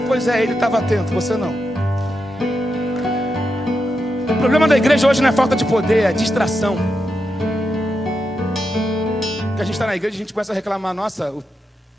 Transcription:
0.00 0.78 G2 medium
0.00 2.38 D3 medium
0.00 1.10 B3 soft
0.00 0.13 D4 soft
0.13 0.80 D4 soft
0.47 1.71 F#4 soft
0.79 1.71 G2 soft
0.79 1.43 D4 soft
1.11 1.71 B3 soft
1.43 2.08 D4 soft
1.75 3.33 G2 medium
2.09 2.73 D4 soft
2.40 4.27 D3 medium
2.40 3.65 B3 medium
2.73 3.35 D4 soft
3.04 4.25 F#4 soft
3.34 4.24 G2 medium
3.34 3.97 D4 medium
3.67 4.25 B3 soft
3.98 4.29 D4 soft
4.27 5.82 F#2 medium
4.27 4.88 D3 soft
4.27 4.88 A3 soft
4.27 4.58 D4 soft
4.27 5.51 F#4 medium
4.58 5.21 D4 soft
4.89 7.39 D3 medium
4.89 6.13 A3 medium
5.21 5.83 D4 soft
5.51 6.74 F#4 soft
5.83 6.74 F#2 medium
5.83 6.46 D4 soft
6.15 6.74 A3 soft
6.47 7.07 D4 soft
6.77 8.37 F#2 medium
7.08 7.73 D4 soft
7.40 9.70 D3 medium
7.40 8.73 A3 soft
7.74 8.38 D4 soft
8.06 9.36 F#4 soft
8.38 9.35 F#2 soft
8.38 8.56 B3 soft
8.56 9.05 D4 soft
8.74 9.36 A3 soft
9.06 9.22 B3 soft
9.22 9.39 D4 soft
9.39 9.91 G2 medium
9.72 9.91 D3 soft

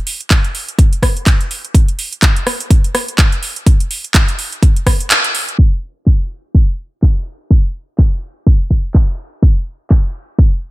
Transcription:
0.07 open hi-hat loud
0.21 closed hi-hat soft
0.31 kick loud
0.31 clap loud
0.31 closed hi-hat medium
0.45 closed hi-hat soft
0.55 open hi-hat medium
0.69 closed hi-hat soft
0.79 kick loud
0.79 closed hi-hat medium
0.93 closed hi-hat soft
1.03 kick medium
1.03 cross-stick medium
1.03 open hi-hat loud
1.17 closed hi-hat soft
1.27 kick loud
1.27 clap loud
1.27 closed hi-hat medium
1.41 closed hi-hat soft
1.51 open hi-hat medium
1.65 closed hi-hat soft
1.75 kick loud
1.75 closed hi-hat medium
1.88 closed hi-hat soft
1.99 open hi-hat loud
2.13 closed hi-hat soft
2.23 kick loud
2.23 clap loud
2.23 closed hi-hat loud
2.36 closed hi-hat soft
2.47 cross-stick medium
2.47 open hi-hat medium
2.60 closed hi-hat soft
2.71 kick loud
2.71 closed hi-hat medium
2.84 closed hi-hat soft
2.95 cross-stick medium
2.95 open hi-hat loud
3.08 closed hi-hat soft
3.19 kick loud
3.19 clap loud
3.19 closed hi-hat medium
3.32 closed hi-hat soft
3.43 open hi-hat medium
3.56 closed hi-hat soft
3.67 kick loud
3.67 closed hi-hat medium
3.80 closed hi-hat soft
3.91 open hi-hat medium
4.04 closed hi-hat soft
4.15 kick loud
4.15 clap loud
4.15 closed hi-hat loud
4.28 closed hi-hat soft
4.39 open hi-hat medium
4.52 closed hi-hat soft
4.63 kick loud
4.63 closed hi-hat loud
4.76 closed hi-hat soft
4.87 kick medium
4.87 cross-stick medium
4.87 open hi-hat loud
5.00 closed hi-hat soft
5.11 clap loud
5.11 closed hi-hat loud
5.24 closed hi-hat soft
5.35 open hi-hat medium
5.49 closed hi-hat soft
5.59 kick loud
6.07 kick loud
6.07 clap loud
6.55 kick loud
7.03 kick loud
7.03 clap loud
7.51 kick loud
7.98 kick loud
7.98 clap loud
8.47 kick loud
8.71 kick medium
8.94 kick loud
8.94 clap loud
9.43 kick loud
9.90 kick loud
9.90 clap loud
10.39 kick loud

